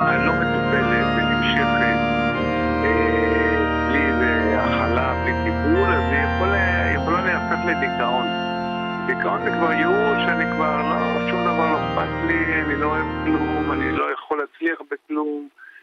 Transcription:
<<
  \new Staff \with { instrumentName = "Pipe organ" } { \time 3/4 \key bes \major \tempo 4 = 78 c''8 bes'16 c''16 d''16 ees''16 f''8 d''4 | c''4 bes'4.~ bes'16 c''16 | d''8 c''4 a''8 g''4 | f''2~ f''8 r8 |
<d' f' bes'>4 c''8. ees''16 <f' bes' d''>4 | <ees' g' c''>8 bes'4 a'16 f'16 <c' ees' g'>4 | }
  \new Staff \with { instrumentName = "Pipe organ" } { \clef bass \time 3/4 \key bes \major <d,, d, aes bes f'>2. | <ees,, ees, g bes ees'>2. | <e,, e, g bes c'>2. | <f,, f, f a c'>2. |
<bes,, bes, f bes>2. | <ees,, ees, ees g c'>2. | }
>>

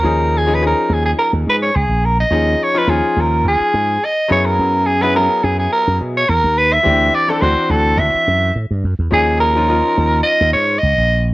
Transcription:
<<
  \new Staff \with { instrumentName = "Soprano saxophone" } { \time 4/4 \key ges \mixolydian \tempo 4 = 106 bes'8 aes'16 ces''16 bes'8 aes'16 aes'16 bes'8 ces''16 des''16 aes'8 bes'16 ees''16~ | ees''8 des''16 ces''16 aes'8 bes'8 aes'4 ees''8 des''16 bes'16~ | bes'8 aes'16 ces''16 bes'8 aes'16 aes'16 bes'8 r16 des''16 bes'8 ces''16 fes''16~ | fes''8 d''16 a'16 c''8 a'8 e''4 r4 |
aes'8 bes'4. ees''8 des''8 ees''8. r16 | }
  \new Staff \with { instrumentName = "Grand piano" } { \time 4/4 \key ges \mixolydian <f des' ees' aes'>8. <f des' ees' aes'>16 <f des' ees' aes'>4.~ <f des' ees' aes'>16 r4 r16 | <f des' ees' aes'>8. <f des' ees' f'>16 <f des' ees' f'>4.~ <f des' ees' f'>16 r8. <ges ces' fes' aes'>8~ | <ges ces' fes' aes'>8. <ges ces' fes' aes'>16 <ges ces' fes' aes'>4.~ <ges ces' fes' aes'>16 r4 r16 | <e c' d' g'>8. <e c' d' a'>16 <e c' d' ges'>4.~ <e c' d' ges'>16 r4 r16 |
<f des' ees' aes'>8. <f des' ees' f'>16 <f des' ees' f'>4.~ <f des' ees' f'>16 r4 r16 | }
  \new Staff \with { instrumentName = "Slap bass" } { \clef bass \time 4/4 \key ges \mixolydian ees,4. ees,8 r16 ees,16 aes,8 des,16 bes,,8. | ees,8 r8 ees,16 r16 ees,8 ees,16 r16 aes,8 r8 ges,8 | ges,4. ges,8 r16 ges,16 ces8 fes,16 ees,8. | d,8 r8 d,16 r16 d,8 d,16 r16 ges,8 a,16 g,16 ges,16 e,16 |
ees,4. ees,8 r16 ees,16 aes,8 des,16 bes,,8. | }
>>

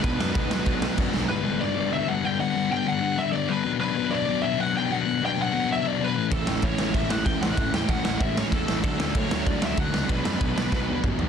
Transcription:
<<
  \new Staff \with { instrumentName = "Lead electric guitar" } { \time 4/4 \key b \minor \tempo 4 = 191 b'2. r4 | b'4 d''4 e''8 fis''8 g''8 fis''8~ | fis''8 g''8 fis''4 e''8 d''8 b'8. r16 | b'4 d''4 e''8 fis''8 g''8 fis''8~ |
fis''8 g''8 fis''4 e''8 d''8 b'8. r16 | a'4 cis''4 e''8 fis''8 g''8 fis''8~ | fis''8 g''8 fis''4 e''8 cis''8 a'8. r16 | a'4 cis''4 d''8 e''8 fis''4 |
b'2. r4 | }
  \new Staff \with { instrumentName = "Distorted electric guitar" } { \time 4/4 \key b \minor <b, fis b d'>8 <b, fis b d'>8 <b, fis b d'>8 <b, fis b d'>8 <b, fis b d'>8 <b, fis b d'>8 <b, fis b d'>8 <b, fis b d'>8 | <g, d g b d'>8 <g, d g b d'>8 <g, d g b d'>8 <g, d g b d'>8 <g, d g b d'>8 <g, d g b d'>8 <g, d g b d'>8 <g, d g b d'>8 | <g, d g b d'>8 <g, d g b d'>8 <g, d g b d'>8 <g, d g b d'>8 <g, d g b d'>8 <g, d g b d'>8 <g, d g b d'>8 <b, fis b d'>8 | <b, fis b d'>8 <b, fis b d'>8 <b, fis b d'>8 <b, fis b d'>8 <b, fis b d'>8 <b, fis b d'>8 <b, fis b d'>8 <b, fis b d'>8 |
<b, fis b d'>8 <b, fis b d'>8 <b, fis b d'>8 <b, fis b d'>8 <b, fis b d'>8 <b, fis b d'>8 <b, fis b d'>8 <a, e a cis' e'>8 | <a, e a cis' e'>8 <a, e a cis' e'>8 <a, e a cis' e'>8 <a, e a cis' e'>8 <a, e a cis' e'>8 <a, e a cis' e'>8 <a, e a cis' e'>8 <a, e a cis' e'>8 | <a, e a cis' e'>8 <a, e a cis' e'>8 <a, e a cis' e'>8 <a, e a cis' e'>8 <a, e a cis' e'>8 <a, e a cis' e'>8 <a, e a cis' e'>8 <a, e a cis' e'>8 | <d fis a d'>8 <d fis a d'>8 <d fis a d'>8 <d fis a d'>8 <d fis a d'>8 <d fis a d'>8 <d fis a d'>8 <d fis a d'>8 |
<b, fis b d'>8 <b, fis b d'>8 <b, fis b d'>8 <b, fis b d'>8 <b, fis b d'>8 <b, fis b d'>8 <b, fis b d'>8 <b, fis b d'>8 | }
  \new Staff \with { instrumentName = "Overdriven electric guitar" } { \time 4/4 \key b \minor <b, fis b d'>8 <b, fis b d'>8 <b, fis b d'>8 <b, fis b d'>8 <b, fis b d'>8 <b, fis b d'>8 <b, fis b d'>8 <b, fis b d'>8 | r1 | r1 | r1 |
r1 | <a, e a cis' e'>8 <a, e a cis' e'>8 <a, e a cis' e'>8 <a, e a cis' e'>8 <a, e a cis' e'>8 <a, e a cis' e'>8 <a, e a cis' e'>8 <a, e a cis' e'>8 | <a, e a cis' e'>8 <a, e a cis' e'>8 <a, e a cis' e'>8 <a, e a cis' e'>8 <a, e a cis' e'>8 <a, e a cis' e'>8 <a, e a cis' e'>8 <a, e a cis' e'>8 | <d fis a d'>8 <d fis a d'>8 <d fis a d'>8 <d fis a d'>8 <d fis a d'>8 <d fis a d'>8 <d fis a d'>8 <d fis a d'>8 |
<b, fis b d'>8 <b, fis b d'>8 <b, fis b d'>8 <b, fis b d'>8 <b, fis b d'>8 <b, fis b d'>8 <b, fis b d'>8 <b, fis b d'>8 | }
  \new Staff \with { instrumentName = "Picked electric bass" } { \clef bass \time 4/4 \key b \minor b,,8 fis,8 b,,8 b,,8 b,,4 fis,8 b,,8 | r1 | r1 | r1 |
r1 | a,,8 a,,8 a,,8 a,,8 a,,8 a,,8 a,,8 a,,8 | a,,8 e,8 a,,8 a,,8 a,,4 e,8 a,,8 | d,8 d,8 d,8 d,8 d,8 d,8 d,8 cis,8 |
b,,8 fis,8 b,,8 b,,8 b,,4 fis,8 b,,8 | }
  \new DrumStaff \with { instrumentName = "Drums" } \drummode { \time 4/4 <cymc bd>8 sn8 <cymc bd>8 sn8 <cymc bd>8 sn8 <cymc bd>8 sn8 | r4 r4 r4 r4 | r4 r4 r4 r4 | r4 r4 r4 r4 |
r4 r4 r4 r4 | <cymc bd>8 sn8 <cymc bd>8 sn8 <cymc bd>8 sn8 <cymc bd>8 sn8 | <cymc bd>8 sn8 <cymc bd>8 sn8 <cymc bd>8 sn8 <cymc bd>8 sn8 | <cymc bd>8 sn8 <cymc bd>8 sn8 <cymc bd>8 sn8 <cymc bd>8 sn8 |
<cymc bd>8 sn8 <cymc bd>8 sn8 <bd sn>4 <bd toml>8 tomfh8 | }
>>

